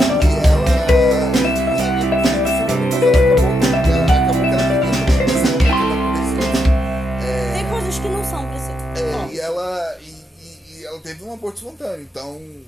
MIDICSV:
0, 0, Header, 1, 5, 480
1, 0, Start_track
1, 0, Tempo, 447427
1, 955, Time_signature, 5, 2, 24, 8
1, 2877, Tempo, 471328
1, 4797, Tempo, 509338
1, 5757, Tempo, 525855
1, 10392, End_track
2, 0, Start_track
2, 0, Title_t, "Clean electric guitar"
2, 0, Program_c, 0, 27
2, 106, Note_on_c, 0, 74, 62
2, 217, Note_off_c, 0, 74, 0
2, 217, Note_on_c, 0, 76, 56
2, 477, Note_off_c, 0, 76, 0
2, 477, Note_on_c, 0, 74, 70
2, 600, Note_off_c, 0, 74, 0
2, 600, Note_on_c, 0, 72, 65
2, 835, Note_off_c, 0, 72, 0
2, 835, Note_on_c, 0, 71, 53
2, 944, Note_off_c, 0, 71, 0
2, 957, Note_on_c, 0, 71, 85
2, 1198, Note_off_c, 0, 71, 0
2, 1198, Note_on_c, 0, 69, 67
2, 1433, Note_off_c, 0, 69, 0
2, 1433, Note_on_c, 0, 71, 63
2, 1553, Note_off_c, 0, 71, 0
2, 1553, Note_on_c, 0, 76, 61
2, 1783, Note_off_c, 0, 76, 0
2, 1796, Note_on_c, 0, 76, 58
2, 1926, Note_off_c, 0, 76, 0
2, 1926, Note_on_c, 0, 78, 69
2, 2167, Note_off_c, 0, 78, 0
2, 2167, Note_on_c, 0, 74, 67
2, 2273, Note_off_c, 0, 74, 0
2, 2277, Note_on_c, 0, 76, 70
2, 2505, Note_off_c, 0, 76, 0
2, 2509, Note_on_c, 0, 74, 62
2, 2628, Note_off_c, 0, 74, 0
2, 2632, Note_on_c, 0, 76, 66
2, 2875, Note_off_c, 0, 76, 0
2, 2875, Note_on_c, 0, 74, 68
2, 2978, Note_off_c, 0, 74, 0
2, 2978, Note_on_c, 0, 72, 58
2, 3219, Note_off_c, 0, 72, 0
2, 3224, Note_on_c, 0, 71, 61
2, 3337, Note_off_c, 0, 71, 0
2, 3349, Note_on_c, 0, 71, 85
2, 3585, Note_off_c, 0, 71, 0
2, 3585, Note_on_c, 0, 69, 62
2, 3825, Note_off_c, 0, 69, 0
2, 3825, Note_on_c, 0, 71, 57
2, 3941, Note_off_c, 0, 71, 0
2, 3949, Note_on_c, 0, 76, 53
2, 4159, Note_off_c, 0, 76, 0
2, 4172, Note_on_c, 0, 76, 50
2, 4298, Note_off_c, 0, 76, 0
2, 4311, Note_on_c, 0, 78, 64
2, 4547, Note_off_c, 0, 78, 0
2, 4547, Note_on_c, 0, 74, 67
2, 4663, Note_off_c, 0, 74, 0
2, 4667, Note_on_c, 0, 76, 59
2, 4912, Note_off_c, 0, 76, 0
2, 4924, Note_on_c, 0, 74, 63
2, 5035, Note_off_c, 0, 74, 0
2, 5035, Note_on_c, 0, 76, 59
2, 5268, Note_off_c, 0, 76, 0
2, 5268, Note_on_c, 0, 74, 69
2, 5389, Note_off_c, 0, 74, 0
2, 5396, Note_on_c, 0, 72, 62
2, 5646, Note_off_c, 0, 72, 0
2, 5646, Note_on_c, 0, 71, 60
2, 5775, Note_off_c, 0, 71, 0
2, 5775, Note_on_c, 0, 72, 56
2, 5814, Note_off_c, 0, 72, 0
2, 5814, Note_on_c, 0, 76, 56
2, 5856, Note_off_c, 0, 76, 0
2, 5856, Note_on_c, 0, 79, 57
2, 5886, Note_on_c, 0, 84, 58
2, 9179, Note_off_c, 0, 84, 0
2, 9185, Note_off_c, 0, 79, 0
2, 10392, End_track
3, 0, Start_track
3, 0, Title_t, "Clean electric guitar"
3, 0, Program_c, 1, 27
3, 0, Note_on_c, 1, 43, 64
3, 0, Note_on_c, 1, 55, 56
3, 0, Note_on_c, 1, 62, 54
3, 0, Note_on_c, 1, 66, 51
3, 0, Note_on_c, 1, 71, 63
3, 234, Note_off_c, 1, 66, 0
3, 247, Note_on_c, 1, 66, 46
3, 466, Note_off_c, 1, 43, 0
3, 479, Note_on_c, 1, 43, 52
3, 713, Note_off_c, 1, 62, 0
3, 718, Note_on_c, 1, 60, 51
3, 826, Note_off_c, 1, 60, 0
3, 826, Note_on_c, 1, 62, 50
3, 931, Note_off_c, 1, 66, 0
3, 932, Note_on_c, 1, 48, 68
3, 944, Note_off_c, 1, 71, 0
3, 950, Note_off_c, 1, 62, 0
3, 956, Note_off_c, 1, 43, 0
3, 1192, Note_on_c, 1, 64, 52
3, 1432, Note_off_c, 1, 55, 0
3, 1436, Note_on_c, 1, 55, 63
3, 1692, Note_off_c, 1, 64, 0
3, 1697, Note_on_c, 1, 64, 49
3, 1926, Note_on_c, 1, 67, 57
3, 2175, Note_off_c, 1, 64, 0
3, 2179, Note_on_c, 1, 64, 52
3, 2400, Note_off_c, 1, 55, 0
3, 2405, Note_on_c, 1, 55, 62
3, 2646, Note_off_c, 1, 67, 0
3, 2650, Note_on_c, 1, 67, 48
3, 2885, Note_off_c, 1, 48, 0
3, 2889, Note_on_c, 1, 48, 61
3, 3119, Note_off_c, 1, 64, 0
3, 3123, Note_on_c, 1, 64, 55
3, 3354, Note_off_c, 1, 48, 0
3, 3358, Note_on_c, 1, 48, 70
3, 3589, Note_off_c, 1, 64, 0
3, 3593, Note_on_c, 1, 64, 50
3, 3818, Note_off_c, 1, 55, 0
3, 3830, Note_on_c, 1, 55, 59
3, 4065, Note_off_c, 1, 64, 0
3, 4081, Note_on_c, 1, 64, 53
3, 4309, Note_off_c, 1, 67, 0
3, 4313, Note_on_c, 1, 67, 56
3, 4560, Note_off_c, 1, 64, 0
3, 4573, Note_on_c, 1, 64, 51
3, 4798, Note_off_c, 1, 55, 0
3, 4809, Note_on_c, 1, 55, 58
3, 5033, Note_off_c, 1, 64, 0
3, 5037, Note_off_c, 1, 67, 0
3, 5044, Note_on_c, 1, 64, 49
3, 5155, Note_off_c, 1, 64, 0
3, 5155, Note_on_c, 1, 67, 34
3, 5261, Note_off_c, 1, 48, 0
3, 5273, Note_on_c, 1, 48, 57
3, 5535, Note_on_c, 1, 64, 49
3, 5740, Note_off_c, 1, 64, 0
3, 5760, Note_off_c, 1, 67, 0
3, 5761, Note_off_c, 1, 48, 0
3, 5772, Note_on_c, 1, 48, 60
3, 5804, Note_off_c, 1, 55, 0
3, 5815, Note_on_c, 1, 55, 59
3, 5860, Note_on_c, 1, 64, 52
3, 5904, Note_on_c, 1, 67, 52
3, 5952, Note_on_c, 1, 69, 46
3, 6481, Note_off_c, 1, 64, 0
3, 6485, Note_on_c, 1, 72, 60
3, 6534, Note_off_c, 1, 67, 0
3, 6538, Note_on_c, 1, 76, 53
3, 6587, Note_off_c, 1, 69, 0
3, 6591, Note_on_c, 1, 79, 59
3, 9101, Note_off_c, 1, 48, 0
3, 9144, Note_off_c, 1, 55, 0
3, 9531, Note_off_c, 1, 72, 0
3, 9557, Note_off_c, 1, 76, 0
3, 9584, Note_off_c, 1, 79, 0
3, 10392, End_track
4, 0, Start_track
4, 0, Title_t, "Fingered electric bass"
4, 0, Program_c, 2, 33
4, 0, Note_on_c, 2, 31, 74
4, 153, Note_off_c, 2, 31, 0
4, 234, Note_on_c, 2, 31, 63
4, 447, Note_off_c, 2, 31, 0
4, 478, Note_on_c, 2, 31, 74
4, 689, Note_off_c, 2, 31, 0
4, 720, Note_on_c, 2, 35, 79
4, 824, Note_off_c, 2, 35, 0
4, 953, Note_on_c, 2, 36, 98
4, 1801, Note_off_c, 2, 36, 0
4, 1913, Note_on_c, 2, 36, 78
4, 2766, Note_off_c, 2, 36, 0
4, 2878, Note_on_c, 2, 43, 76
4, 3083, Note_off_c, 2, 43, 0
4, 3345, Note_on_c, 2, 36, 84
4, 3553, Note_off_c, 2, 36, 0
4, 3585, Note_on_c, 2, 36, 75
4, 4006, Note_off_c, 2, 36, 0
4, 4064, Note_on_c, 2, 40, 75
4, 4277, Note_off_c, 2, 40, 0
4, 4302, Note_on_c, 2, 36, 73
4, 4952, Note_off_c, 2, 36, 0
4, 5046, Note_on_c, 2, 36, 61
4, 5250, Note_off_c, 2, 36, 0
4, 5278, Note_on_c, 2, 36, 71
4, 5489, Note_off_c, 2, 36, 0
4, 5514, Note_on_c, 2, 36, 70
4, 5621, Note_off_c, 2, 36, 0
4, 5775, Note_on_c, 2, 36, 89
4, 9068, Note_off_c, 2, 36, 0
4, 10392, End_track
5, 0, Start_track
5, 0, Title_t, "Drums"
5, 4, Note_on_c, 9, 38, 90
5, 111, Note_off_c, 9, 38, 0
5, 233, Note_on_c, 9, 36, 72
5, 237, Note_on_c, 9, 42, 55
5, 340, Note_off_c, 9, 36, 0
5, 344, Note_off_c, 9, 42, 0
5, 474, Note_on_c, 9, 36, 97
5, 482, Note_on_c, 9, 42, 73
5, 492, Note_on_c, 9, 38, 28
5, 582, Note_off_c, 9, 36, 0
5, 590, Note_off_c, 9, 42, 0
5, 599, Note_off_c, 9, 38, 0
5, 714, Note_on_c, 9, 36, 64
5, 717, Note_on_c, 9, 42, 57
5, 727, Note_on_c, 9, 38, 31
5, 821, Note_off_c, 9, 36, 0
5, 825, Note_off_c, 9, 42, 0
5, 834, Note_off_c, 9, 38, 0
5, 951, Note_on_c, 9, 42, 63
5, 954, Note_on_c, 9, 36, 99
5, 1058, Note_off_c, 9, 42, 0
5, 1061, Note_off_c, 9, 36, 0
5, 1191, Note_on_c, 9, 42, 56
5, 1298, Note_off_c, 9, 42, 0
5, 1435, Note_on_c, 9, 42, 64
5, 1445, Note_on_c, 9, 38, 75
5, 1543, Note_off_c, 9, 42, 0
5, 1552, Note_off_c, 9, 38, 0
5, 1670, Note_on_c, 9, 42, 51
5, 1777, Note_off_c, 9, 42, 0
5, 1910, Note_on_c, 9, 42, 68
5, 2017, Note_off_c, 9, 42, 0
5, 2156, Note_on_c, 9, 42, 42
5, 2263, Note_off_c, 9, 42, 0
5, 2399, Note_on_c, 9, 42, 54
5, 2409, Note_on_c, 9, 38, 73
5, 2506, Note_off_c, 9, 42, 0
5, 2516, Note_off_c, 9, 38, 0
5, 2645, Note_on_c, 9, 42, 53
5, 2752, Note_off_c, 9, 42, 0
5, 2884, Note_on_c, 9, 42, 66
5, 2986, Note_off_c, 9, 42, 0
5, 3110, Note_on_c, 9, 42, 57
5, 3212, Note_off_c, 9, 42, 0
5, 3342, Note_on_c, 9, 36, 93
5, 3347, Note_on_c, 9, 42, 63
5, 3443, Note_off_c, 9, 36, 0
5, 3449, Note_off_c, 9, 42, 0
5, 3580, Note_on_c, 9, 36, 64
5, 3584, Note_on_c, 9, 42, 61
5, 3682, Note_off_c, 9, 36, 0
5, 3686, Note_off_c, 9, 42, 0
5, 3829, Note_on_c, 9, 42, 69
5, 3838, Note_on_c, 9, 38, 81
5, 3931, Note_off_c, 9, 42, 0
5, 3940, Note_off_c, 9, 38, 0
5, 4058, Note_on_c, 9, 36, 60
5, 4067, Note_on_c, 9, 42, 46
5, 4160, Note_off_c, 9, 36, 0
5, 4169, Note_off_c, 9, 42, 0
5, 4301, Note_on_c, 9, 36, 79
5, 4303, Note_on_c, 9, 42, 69
5, 4403, Note_off_c, 9, 36, 0
5, 4405, Note_off_c, 9, 42, 0
5, 4551, Note_on_c, 9, 42, 54
5, 4653, Note_off_c, 9, 42, 0
5, 4808, Note_on_c, 9, 38, 47
5, 4902, Note_off_c, 9, 38, 0
5, 5129, Note_on_c, 9, 38, 61
5, 5223, Note_off_c, 9, 38, 0
5, 5276, Note_on_c, 9, 36, 76
5, 5285, Note_on_c, 9, 38, 53
5, 5370, Note_off_c, 9, 36, 0
5, 5379, Note_off_c, 9, 38, 0
5, 5460, Note_on_c, 9, 38, 71
5, 5554, Note_off_c, 9, 38, 0
5, 5621, Note_on_c, 9, 38, 75
5, 5715, Note_off_c, 9, 38, 0
5, 5770, Note_on_c, 9, 36, 86
5, 5780, Note_on_c, 9, 49, 74
5, 5861, Note_off_c, 9, 36, 0
5, 5871, Note_off_c, 9, 49, 0
5, 6502, Note_on_c, 9, 38, 49
5, 6593, Note_off_c, 9, 38, 0
5, 6626, Note_on_c, 9, 38, 63
5, 6717, Note_off_c, 9, 38, 0
5, 6729, Note_on_c, 9, 36, 73
5, 6821, Note_off_c, 9, 36, 0
5, 10392, End_track
0, 0, End_of_file